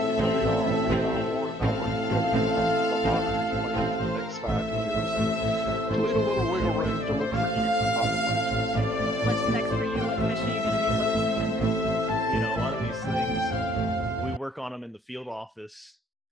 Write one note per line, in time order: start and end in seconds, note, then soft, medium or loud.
0.00 1.46 A2 medium
0.00 1.46 A3 loud
0.00 1.44 C4 loud
0.00 1.44 A4 medium
0.00 1.58 A4 medium
0.00 1.45 E5 loud
0.00 1.62 E5 loud
0.19 0.28 A1 loud
0.19 0.27 A2 loud
0.19 0.41 C4 loud
0.42 0.52 A1 medium
0.42 0.51 A1 medium
0.42 0.51 A2 medium
0.42 0.52 C4 medium
0.66 0.76 A1 medium
0.66 0.75 A1 medium
0.66 0.75 A2 medium
0.66 0.76 C4 medium
0.90 0.99 A1 loud
0.90 0.98 A1 loud
0.90 1.00 A2 loud
0.90 1.13 C4 loud
1.14 1.22 A1 medium
1.14 1.24 A1 medium
1.14 1.23 A2 medium
1.14 1.22 C4 medium
1.61 1.71 A1 loud
1.61 1.70 A1 loud
1.61 1.71 A2 loud
1.61 4.20 A2 medium
1.61 4.20 A3 medium
1.61 4.19 C4 loud
1.61 1.84 C4 medium
1.61 4.19 A4 medium
1.61 3.96 A4 medium
1.61 3.96 F5 loud
1.61 4.24 F5 loud
1.85 1.95 A1 medium
1.85 1.94 A1 medium
1.85 1.94 A2 medium
1.85 1.94 C4 medium
2.10 2.19 A1 medium
2.10 2.18 A2 medium
2.10 2.19 C4 medium
2.33 2.43 A1 loud
2.33 2.42 A1 loud
2.33 2.42 A2 medium
2.33 2.55 C4 medium
2.57 2.66 A1 medium
2.57 2.65 A2 medium
2.57 2.65 C4 medium
3.05 3.14 A1 loud
3.05 3.13 A1 medium
3.05 3.13 A2 medium
3.05 3.27 C4 medium
3.28 3.36 A1 medium
3.28 3.38 A1 medium
3.28 3.37 A2 medium
3.28 3.36 C4 soft
3.52 3.62 A1 medium
3.52 3.61 A1 medium
3.52 3.61 A2 medium
3.52 3.60 C4 medium
3.75 3.85 A1 medium
3.75 3.84 A1 medium
3.75 3.85 A2 medium
3.75 3.97 C4 medium
3.99 4.09 A1 medium
3.99 4.08 A1 medium
3.99 4.09 A2 medium
3.99 4.08 C4 medium
3.99 4.14 C5 medium
3.99 4.15 C5 medium
4.16 4.32 A#4 medium
4.32 4.47 A4 medium
4.32 4.48 A4 medium
4.46 4.57 A1 medium
4.46 4.56 A1 medium
4.46 4.56 A2 medium
4.46 7.29 A2 medium
4.46 4.69 A3 medium
4.46 7.30 A3 medium
4.46 7.30 C4 medium
4.46 7.29 A4 medium
4.46 7.28 C5 medium
4.46 5.90 E5 medium
4.46 5.88 E5 loud
4.70 4.80 A1 medium
4.70 4.80 A2 medium
4.70 4.78 E3 medium
4.95 5.04 A1 medium
4.95 5.03 A1 medium
4.95 5.03 A2 medium
4.95 5.03 C3 medium
5.18 5.28 A1 medium
5.18 5.27 A1 medium
5.18 5.27 A2 medium
5.18 5.40 A3 medium
5.42 5.52 A1 medium
5.42 5.51 A1 medium
5.42 5.51 A2 medium
5.42 5.50 E3 medium
5.66 5.76 A1 medium
5.66 5.75 A1 medium
5.66 5.75 A2 medium
5.66 5.75 C3 medium
5.89 5.99 A1 medium
5.89 5.98 A2 medium
5.89 6.12 A3 medium
5.89 6.83 C5 medium
6.14 6.22 A1 medium
6.14 6.24 A1 soft
6.14 6.22 A2 medium
6.14 6.23 E3 medium
6.37 6.47 A1 medium
6.37 6.46 A1 medium
6.37 6.45 A2 medium
6.37 6.46 C3 medium
6.60 6.69 A1 medium
6.60 6.71 A1 medium
6.60 6.68 A2 medium
6.60 6.83 A3 medium
6.83 6.92 A1 medium
6.83 6.95 A1 soft
6.83 6.92 A2 medium
6.83 6.94 E3 medium
6.83 7.00 E5 medium
6.83 7.01 E5 medium
7.01 7.17 D5 medium
7.08 7.19 A1 soft
7.08 7.18 A1 medium
7.08 7.16 A2 medium
7.08 7.18 C3 medium
7.18 7.33 C5 medium
7.18 7.34 C5 medium
7.32 7.42 A1 medium
7.32 7.41 A1 medium
7.32 7.40 A2 medium
7.32 10.16 A2 medium
7.32 7.56 A3 medium
7.32 10.15 A3 medium
7.32 10.15 C4 medium
7.32 10.15 A4 medium
7.32 10.16 C5 medium
7.32 8.73 F5 medium
7.32 8.76 F5 loud
7.56 7.66 A1 medium
7.56 7.65 A1 medium
7.56 7.64 A2 medium
7.56 7.65 F3 soft
7.80 7.90 A1 medium
7.80 7.89 A1 medium
7.80 7.88 A2 medium
7.80 7.89 C3 medium
8.04 8.14 A1 medium
8.04 8.12 A1 medium
8.04 8.12 A2 medium
8.04 8.27 A3 medium
8.27 8.37 A1 medium
8.27 8.37 A2 soft
8.27 8.38 F3 medium
8.51 8.61 A1 medium
8.51 8.60 A1 medium
8.51 8.60 A2 medium
8.51 8.59 C3 medium
8.75 8.85 A1 medium
8.75 8.84 A1 medium
8.75 8.83 A2 medium
8.75 8.98 A3 medium
8.75 9.69 D5 loud
8.75 9.71 D5 loud
8.99 9.07 A1 medium
8.99 9.09 A1 medium
8.99 9.07 A2 medium
8.99 9.08 F3 medium
9.23 9.33 A1 medium
9.23 9.32 A1 medium
9.23 9.31 A2 medium
9.23 9.31 C3 medium
9.46 9.56 A1 medium
9.46 9.55 A1 medium
9.46 9.55 A2 medium
9.46 9.69 A3 medium
9.70 9.80 A1 medium
9.70 9.79 A2 medium
9.70 9.78 F3 medium
9.70 9.95 C5 medium
9.94 10.04 A1 medium
9.94 10.03 A1 medium
9.94 10.03 A2 medium
9.94 10.03 C3 medium
9.94 10.03 G5 loud
9.94 10.03 G5 medium
10.03 10.19 F5 medium
10.17 10.28 A1 medium
10.17 10.27 A1 medium
10.17 10.25 A2 medium
10.17 12.88 A2 medium
10.17 10.41 A3 medium
10.17 12.88 A3 medium
10.17 12.86 C4 medium
10.17 13.00 A4 medium
10.17 12.86 A4 medium
10.17 13.00 C5 medium
10.17 11.44 E5 loud
10.17 11.60 E5 medium
10.41 10.52 A1 medium
10.41 10.51 A1 soft
10.41 10.49 A2 medium
10.41 10.50 E3 medium
10.65 10.75 A1 medium
10.65 10.73 A2 medium
10.65 10.74 C3 soft
10.89 10.99 A1 medium
10.89 10.98 A1 medium
10.89 10.97 A2 medium
10.89 11.12 A3 medium
11.13 11.21 A1 medium
11.13 11.23 A1 soft
11.13 11.21 A2 soft
11.13 11.21 E3 medium
11.37 11.47 A1 medium
11.37 11.46 A1 medium
11.37 11.45 A2 soft
11.37 11.45 C3 medium
11.61 11.70 A1 medium
11.61 11.69 A1 medium
11.61 11.70 A2 medium
11.61 11.84 A3 medium
11.61 12.08 E5 medium
11.84 11.94 A1 medium
11.84 11.93 A1 medium
11.84 11.93 A2 medium
11.84 11.93 E3 soft
12.08 12.18 A1 soft
12.08 12.17 A1 soft
12.08 12.17 A2 medium
12.08 12.17 C3 soft
12.08 12.56 A5 loud
12.08 12.57 A5 medium
12.32 12.42 A1 medium
12.32 12.41 A1 medium
12.32 12.40 A2 medium
12.32 12.55 A3 medium
12.56 12.66 A1 medium
12.56 12.65 A1 medium
12.56 12.64 A2 medium
12.56 12.65 E3 medium
12.56 12.72 E5 medium
12.56 12.73 E5 medium
12.72 12.88 D5 medium
12.80 12.90 A1 medium
12.80 12.89 A1 medium
12.80 12.88 A2 medium
12.80 12.89 C3 medium
12.89 13.04 C5 medium
12.89 13.05 C5 medium
13.03 13.14 A1 medium
13.03 13.13 A1 medium
13.03 13.11 F2 soft
13.03 13.12 A2 medium
13.03 14.37 A2 medium
13.03 14.37 A3 medium
13.03 13.27 A3 medium
13.03 14.37 C4 medium
13.03 14.37 A4 medium
13.03 14.37 C5 medium
13.03 13.52 G5 loud
13.03 13.52 G5 medium
13.12 13.19 F2 soft
13.20 13.26 F2 soft
13.27 13.38 A1 soft
13.27 13.37 A1 soft
13.27 13.34 F2 soft
13.27 13.35 A2 soft
13.27 13.37 F3 soft
13.35 13.42 F2 soft
13.43 13.49 F2 soft
13.50 13.62 A1 soft
13.50 13.61 A1 soft
13.50 13.57 F2 soft
13.50 13.59 A2 soft
13.50 13.60 C3 medium
13.50 14.37 F5 medium
13.58 13.64 F2 soft
13.66 13.72 F2 soft
13.73 13.86 A1 medium
13.73 13.79 F2 soft
13.73 13.83 A2 medium
13.73 13.97 A3 medium
13.78 13.86 A1 medium
13.78 13.87 F2 soft
13.88 13.93 F2 soft
13.95 14.01 F2 soft
13.99 14.10 A1 soft
13.99 14.09 A1 soft
13.99 14.08 A2 soft
13.99 14.07 F3 soft
14.03 14.09 F2 soft
14.10 14.17 F2 soft
14.18 14.25 F2 soft
14.24 14.34 A1 soft
14.24 14.32 A1 soft
14.24 14.32 F2 soft
14.24 14.32 A2 soft
14.24 14.32 C3 soft
14.33 14.37 F2 soft